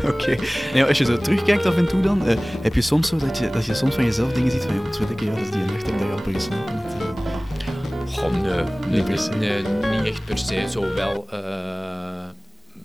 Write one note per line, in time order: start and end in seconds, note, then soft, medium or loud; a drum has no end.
0.00 0.49 A#1 medium
0.05 0.40 A3 medium
0.05 0.41 C4 medium
0.05 0.40 D4 medium
0.05 0.22 A4 medium
0.05 high bongo medium
0.05 high conga soft
0.05 high timbale medium
0.05 long guiro medium
0.22 0.33 C5 loud
0.22 high bongo soft
0.22 high conga soft
0.38 high bongo medium
0.38 high conga medium
0.38 high timbale medium
0.38 low timbale medium
0.38 short guiro medium
0.54 1.01 F2 medium
0.54 0.78 A3 medium
0.54 0.78 C4 medium
0.54 0.78 D4 loud
0.54 high bongo soft
0.54 high conga soft
0.54 short guiro medium
0.71 high bongo medium
0.71 high conga soft
0.71 high timbale medium
0.71 long guiro medium
0.88 1.00 A3 medium
0.88 1.00 C4 medium
0.88 1.00 D4 medium
0.88 high conga soft
0.88 high timbale loud
1.04 1.81 F2 loud
1.04 1.28 A3 medium
1.04 1.28 C4 medium
1.04 1.28 D4 medium
1.04 1.20 A4 medium
1.04 high bongo soft
1.04 low bongo medium
1.04 high conga medium
1.04 low timbale loud
1.04 short guiro medium
1.20 1.52 G#4 medium
1.20 high bongo soft
1.20 high conga medium
1.20 short guiro medium
1.37 1.72 G#3 medium
1.37 1.72 D#4 medium
1.37 1.72 G4 medium
1.37 high bongo medium
1.37 high conga soft
1.37 high timbale medium
1.37 long guiro medium
1.55 2.06 A#4 loud
1.55 high bongo soft
1.55 high conga soft
1.55 high timbale medium
1.70 high bongo medium
1.70 high conga loud
1.70 low timbale medium
1.70 short guiro medium
1.87 2.18 A#1 medium
1.87 2.04 G#3 medium
1.87 2.04 D#4 medium
1.87 2.04 G4 medium
1.87 high bongo medium
1.87 high conga soft
1.87 high timbale medium
1.87 short guiro medium
2.04 2.54 F#4 medium
2.04 high conga soft
2.04 low conga medium
2.04 high timbale medium
2.04 long guiro medium
2.20 2.36 C#2 medium
2.20 2.32 G#3 medium
2.20 2.32 D4 medium
2.20 2.32 F#4 medium
2.20 low bongo medium
2.20 high conga soft
2.20 high timbale medium
2.37 3.14 D#2 medium
2.37 2.60 G#3 medium
2.37 2.60 D4 medium
2.37 2.61 F#4 medium
2.37 low bongo loud
2.37 high conga medium
2.37 low timbale medium
2.37 short guiro medium
2.53 low bongo loud
2.53 high conga medium
2.53 low timbale medium
2.53 short guiro medium
2.69 high bongo medium
2.69 long guiro medium
2.86 high conga soft
3.02 high bongo medium
3.02 high conga medium
3.02 high timbale loud
3.02 short guiro medium
3.19 3.66 A#1 medium
3.19 3.26 G3 medium
3.19 3.26 D4 medium
3.19 3.26 F4 medium
3.19 high bongo soft
3.19 high conga soft
3.19 short guiro medium
3.28 3.57 G3 medium
3.28 3.57 D4 medium
3.28 3.57 F4 loud
3.36 high bongo medium
3.36 high conga soft
3.36 high timbale medium
3.36 long guiro medium
3.53 high bongo soft
3.53 high conga soft
3.53 high timbale medium
3.69 4.47 C#2 medium
3.69 3.81 G3 medium
3.69 3.81 D4 medium
3.69 3.81 F4 medium
3.69 3.85 C5 medium
3.69 high bongo medium
3.69 low bongo medium
3.69 high conga medium
3.69 low timbale medium
3.69 short guiro medium
3.86 4.03 G3 medium
3.86 4.03 D4 medium
3.86 4.03 F4 medium
3.86 4.22 A#4 medium
3.86 high bongo soft
3.86 high conga medium
3.86 high timbale medium
3.86 short guiro medium
4.02 high bongo medium
4.02 high conga soft
4.02 high timbale medium
4.02 long guiro medium
4.19 4.31 E3 medium
4.19 4.31 B3 medium
4.19 4.31 D#4 medium
4.19 4.71 B4 loud
4.19 high conga soft
4.35 4.53 E3 medium
4.35 4.53 B3 medium
4.35 4.53 D#4 medium
4.35 high bongo medium
4.35 high conga medium
4.35 high timbale medium
4.35 short guiro medium
4.52 4.99 F#2 medium
4.52 high bongo soft
4.52 high conga soft
4.52 short guiro medium
4.61 4.69 E3 medium
4.61 4.69 B3 medium
4.61 4.69 D#4 medium
4.69 5.19 G#4 medium
4.69 high bongo medium
4.69 high conga soft
4.69 low conga medium
4.69 high timbale medium
4.69 long guiro medium
4.85 high bongo soft
4.85 high conga soft
4.85 low conga medium
4.85 high timbale medium
5.02 5.79 G#2 loud
5.02 high bongo medium
5.02 low bongo medium
5.02 high conga medium
5.02 low timbale medium
5.02 short guiro medium
5.18 high bongo soft
5.18 high conga medium
5.18 high timbale medium
5.18 short guiro medium
5.27 5.35 G#3 medium
5.27 5.35 A#3 medium
5.27 5.35 E4 loud
5.35 5.51 F#4 medium
5.35 high bongo medium
5.35 high conga soft
5.35 long guiro medium
5.51 5.70 G4 loud
5.51 high conga soft
5.68 6.03 F#4 medium
5.68 high bongo medium
5.68 high conga medium
5.68 high timbale medium
5.68 short guiro medium
5.85 6.31 D#2 medium
5.85 5.91 G3 medium
5.85 5.91 A#3 medium
5.85 5.91 C4 medium
5.85 high bongo soft
5.85 high conga soft
5.85 short guiro medium
5.93 6.22 G3 medium
5.93 6.22 A#3 medium
5.93 6.22 C4 medium
6.02 6.18 G#4 medium
6.02 high bongo medium
6.02 high conga soft
6.02 high timbale medium
6.02 long guiro medium
6.18 high bongo soft
6.18 high conga soft
6.18 high timbale medium
6.34 7.12 D2 medium
6.34 6.46 G3 medium
6.34 6.46 A#3 medium
6.34 6.46 C4 medium
6.34 6.50 F#4 medium
6.34 high bongo medium
6.34 low bongo medium
6.34 high conga medium
6.34 low timbale medium
6.34 short guiro medium
6.51 6.68 G3 medium
6.51 6.68 A#3 medium
6.51 6.68 C4 medium
6.51 6.69 G4 loud
6.51 high bongo soft
6.51 high conga medium
6.51 high timbale medium
6.51 short guiro medium
6.67 7.00 F4 medium
6.67 high bongo medium
6.67 high conga soft
6.67 high timbale medium
6.67 long guiro medium
6.84 6.96 F3 medium
6.84 6.96 C4 medium
6.84 6.96 E4 medium
6.84 high conga soft
7.00 7.18 F3 medium
7.00 7.18 C4 medium
7.00 7.18 E4 medium
7.00 7.10 A4 loud
7.00 high bongo medium
7.00 high conga medium
7.00 high timbale medium
7.00 short guiro medium
7.17 7.63 G1 medium
7.17 high bongo soft
7.17 high timbale medium
7.17 short guiro medium
7.25 7.34 F3 loud
7.25 7.34 C4 medium
7.25 7.34 E4 loud
7.34 high bongo medium
7.34 high conga medium
7.34 high timbale medium
7.34 long guiro medium
7.50 high bongo medium
7.50 low conga medium
7.50 low timbale medium
7.67 8.44 C2 medium
7.67 low conga medium
7.67 low timbale loud
7.67 short guiro medium
7.83 low bongo medium
7.83 low conga loud
7.83 low timbale medium
7.83 short guiro medium
7.92 8.00 G#3 medium
7.92 8.00 B3 medium
7.92 8.00 F4 loud
8.00 high bongo medium
8.00 high conga soft
8.00 long guiro medium
8.17 8.36 G#4 loud
8.17 high conga soft
8.33 8.50 G4 loud
8.33 high bongo medium
8.33 high conga loud
8.33 high timbale medium
8.33 short guiro medium
8.49 8.96 C2 medium
8.49 8.55 A#3 medium
8.49 8.55 D4 medium
8.49 8.55 D#4 medium
8.49 8.69 F4 medium
8.49 high bongo soft
8.49 high conga soft
8.49 short guiro medium
8.58 8.87 A#3 medium
8.58 8.87 D4 medium
8.58 8.87 D#4 medium
8.66 8.80 D#4 medium
8.66 high bongo medium
8.66 high conga soft
8.66 high timbale medium
8.66 long guiro medium
8.78 8.91 D4 medium
8.83 high bongo soft
8.83 high conga soft
8.83 high timbale medium
8.90 9.01 D#4 medium
8.99 9.77 E2 medium
8.99 9.11 A#3 medium
8.99 9.11 D4 medium
8.99 9.11 D#4 medium
8.99 9.16 F4 loud
8.99 high bongo medium
8.99 low bongo medium
8.99 high conga medium
8.99 low timbale medium
8.99 short guiro medium
9.15 9.33 A#3 medium
9.15 9.33 D4 medium
9.15 9.33 D#4 medium
9.15 9.35 D#4 medium
9.15 high bongo soft
9.15 high conga medium
9.15 high timbale medium
9.15 short guiro medium
9.32 9.49 D4 medium
9.32 high bongo medium
9.32 high conga soft
9.32 high timbale loud
9.32 long guiro medium
9.49 9.61 G3 medium
9.49 9.61 D4 medium
9.49 9.61 F#4 medium
9.49 9.68 F#4 medium
9.49 high conga soft
9.65 9.82 G3 medium
9.65 9.82 D4 medium
9.65 9.83 F#4 medium
9.65 9.83 B4 medium
9.65 high bongo medium
9.65 high conga medium
9.65 high timbale medium
9.65 short guiro medium
9.81 10.28 A1 medium
9.81 10.13 C#5 loud
9.81 high bongo soft
9.81 high conga soft
9.81 short guiro medium
9.90 9.98 G3 medium
9.90 9.98 D4 medium
9.90 9.98 G4 loud
9.98 high bongo medium
9.98 high conga soft
9.98 low conga medium
9.98 high timbale medium
9.98 long guiro medium
10.15 high bongo soft
10.15 high conga soft
10.15 high timbale medium
10.30 11.08 B1 medium
10.30 10.47 F#5 medium
10.30 high bongo medium
10.30 low bongo medium
10.30 high conga medium
10.30 low timbale medium
10.30 short guiro medium
10.47 10.63 E5 medium
10.47 high bongo soft
10.47 high conga medium
10.47 high timbale medium
10.47 short guiro medium
10.57 10.65 B3 loud
10.57 10.65 C#4 medium
10.57 10.65 G4 loud
10.64 high bongo medium
10.64 long guiro medium
10.81 11.00 A#4 medium
10.81 high conga soft
10.97 11.14 C#5 loud
10.97 high bongo medium
10.97 high conga loud
10.97 high timbale medium
10.97 short guiro medium
11.14 11.17 A#3 medium
11.14 11.17 C#4 medium
11.14 high bongo soft
11.14 short guiro medium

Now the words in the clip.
Oké. Nee, als je zo terugkijkt af en toe dan, eh, heb je soms zo dat je, dat je soms van jezelf dingen ziet van, ja, verdikken, ja, dat is die nacht dat ik daar amper geslapen had. eh. Goh, nee, Niet per se. nee, niet echt per se. Zo wel eh,